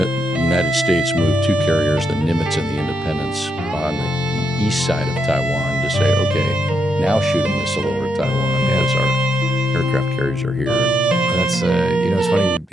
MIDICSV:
0, 0, Header, 1, 3, 480
1, 0, Start_track
1, 0, Tempo, 825309
1, 679, Time_signature, 3, 2, 24, 8
1, 1153, Tempo, 802139
1, 2593, Tempo, 772201
1, 5473, Tempo, 826446
1, 7533, End_track
2, 0, Start_track
2, 0, Title_t, "Fiddle"
2, 0, Program_c, 0, 110
2, 0, Note_on_c, 0, 72, 55
2, 208, Note_on_c, 0, 76, 63
2, 217, Note_off_c, 0, 72, 0
2, 684, Note_on_c, 0, 74, 64
2, 692, Note_off_c, 0, 76, 0
2, 1150, Note_on_c, 0, 69, 54
2, 1159, Note_off_c, 0, 74, 0
2, 1289, Note_on_c, 0, 70, 41
2, 1298, Note_off_c, 0, 69, 0
2, 1322, Note_on_c, 0, 69, 61
2, 1331, Note_off_c, 0, 70, 0
2, 1439, Note_on_c, 0, 67, 41
2, 1448, Note_off_c, 0, 69, 0
2, 1478, Note_on_c, 0, 69, 53
2, 1487, Note_off_c, 0, 67, 0
2, 1593, Note_off_c, 0, 69, 0
2, 1593, Note_on_c, 0, 69, 37
2, 1629, Note_on_c, 0, 67, 54
2, 1638, Note_off_c, 0, 69, 0
2, 2112, Note_on_c, 0, 69, 66
2, 2121, Note_off_c, 0, 67, 0
2, 3075, Note_on_c, 0, 76, 67
2, 3085, Note_off_c, 0, 69, 0
2, 3558, Note_off_c, 0, 76, 0
2, 3567, Note_on_c, 0, 74, 76
2, 3755, Note_off_c, 0, 74, 0
2, 3755, Note_on_c, 0, 74, 49
2, 3790, Note_on_c, 0, 72, 64
2, 3799, Note_off_c, 0, 74, 0
2, 4023, Note_on_c, 0, 70, 61
2, 4033, Note_off_c, 0, 72, 0
2, 4259, Note_on_c, 0, 74, 70
2, 4268, Note_off_c, 0, 70, 0
2, 4500, Note_on_c, 0, 72, 69
2, 4510, Note_off_c, 0, 74, 0
2, 4705, Note_off_c, 0, 72, 0
2, 4705, Note_on_c, 0, 72, 45
2, 4736, Note_on_c, 0, 70, 58
2, 4745, Note_off_c, 0, 72, 0
2, 4977, Note_off_c, 0, 70, 0
2, 4980, Note_on_c, 0, 72, 73
2, 6161, Note_off_c, 0, 72, 0
2, 6438, Note_on_c, 0, 74, 75
2, 6687, Note_on_c, 0, 72, 73
2, 6696, Note_off_c, 0, 74, 0
2, 6934, Note_on_c, 0, 70, 66
2, 6942, Note_off_c, 0, 72, 0
2, 7284, Note_off_c, 0, 70, 0
2, 7300, Note_on_c, 0, 70, 64
2, 7309, Note_on_c, 0, 69, 52
2, 7318, Note_off_c, 0, 70, 0
2, 7356, Note_on_c, 0, 70, 62
2, 7365, Note_off_c, 0, 69, 0
2, 7418, Note_on_c, 0, 74, 73
2, 7427, Note_off_c, 0, 70, 0
2, 7533, Note_off_c, 0, 74, 0
2, 7533, End_track
3, 0, Start_track
3, 0, Title_t, "Harp"
3, 0, Program_c, 1, 46
3, 0, Note_on_c, 1, 48, 47
3, 0, Note_on_c, 1, 55, 39
3, 0, Note_on_c, 1, 60, 34
3, 0, Note_on_c, 1, 64, 31
3, 188, Note_off_c, 1, 60, 0
3, 190, Note_on_c, 1, 60, 35
3, 435, Note_off_c, 1, 64, 0
3, 437, Note_on_c, 1, 64, 32
3, 679, Note_on_c, 1, 43, 47
3, 708, Note_off_c, 1, 48, 0
3, 708, Note_off_c, 1, 55, 0
3, 917, Note_on_c, 1, 50, 36
3, 1152, Note_on_c, 1, 58, 34
3, 1391, Note_on_c, 1, 62, 32
3, 1623, Note_off_c, 1, 58, 0
3, 1625, Note_on_c, 1, 58, 38
3, 1866, Note_off_c, 1, 62, 0
3, 1868, Note_on_c, 1, 62, 35
3, 1958, Note_off_c, 1, 60, 0
3, 1980, Note_off_c, 1, 64, 0
3, 2105, Note_on_c, 1, 41, 51
3, 2144, Note_off_c, 1, 43, 0
3, 2144, Note_off_c, 1, 50, 0
3, 2349, Note_on_c, 1, 48, 43
3, 2587, Note_on_c, 1, 57, 38
3, 2624, Note_off_c, 1, 58, 0
3, 2838, Note_on_c, 1, 60, 40
3, 3065, Note_off_c, 1, 57, 0
3, 3068, Note_on_c, 1, 57, 37
3, 3320, Note_off_c, 1, 60, 0
3, 3322, Note_on_c, 1, 60, 41
3, 3557, Note_on_c, 1, 43, 54
3, 3580, Note_off_c, 1, 62, 0
3, 3594, Note_off_c, 1, 41, 0
3, 3594, Note_off_c, 1, 48, 0
3, 3800, Note_on_c, 1, 50, 42
3, 4031, Note_on_c, 1, 55, 39
3, 4265, Note_on_c, 1, 58, 39
3, 4303, Note_off_c, 1, 57, 0
3, 4500, Note_off_c, 1, 55, 0
3, 4507, Note_on_c, 1, 55, 39
3, 4747, Note_off_c, 1, 58, 0
3, 4750, Note_on_c, 1, 58, 40
3, 4979, Note_on_c, 1, 48, 54
3, 5019, Note_off_c, 1, 43, 0
3, 5019, Note_off_c, 1, 50, 0
3, 5019, Note_off_c, 1, 55, 0
3, 5187, Note_off_c, 1, 60, 0
3, 5219, Note_on_c, 1, 55, 39
3, 5470, Note_on_c, 1, 60, 36
3, 5701, Note_on_c, 1, 64, 35
3, 5940, Note_off_c, 1, 60, 0
3, 5943, Note_on_c, 1, 60, 35
3, 6189, Note_off_c, 1, 64, 0
3, 6192, Note_on_c, 1, 64, 34
3, 6440, Note_on_c, 1, 46, 52
3, 6457, Note_off_c, 1, 48, 0
3, 6457, Note_off_c, 1, 55, 0
3, 6664, Note_off_c, 1, 58, 0
3, 6680, Note_on_c, 1, 53, 41
3, 6714, Note_off_c, 1, 64, 0
3, 6927, Note_on_c, 1, 58, 39
3, 7400, Note_on_c, 1, 62, 46
3, 7533, Note_off_c, 1, 46, 0
3, 7533, Note_off_c, 1, 53, 0
3, 7533, Note_off_c, 1, 58, 0
3, 7533, Note_off_c, 1, 60, 0
3, 7533, Note_off_c, 1, 62, 0
3, 7533, End_track
0, 0, End_of_file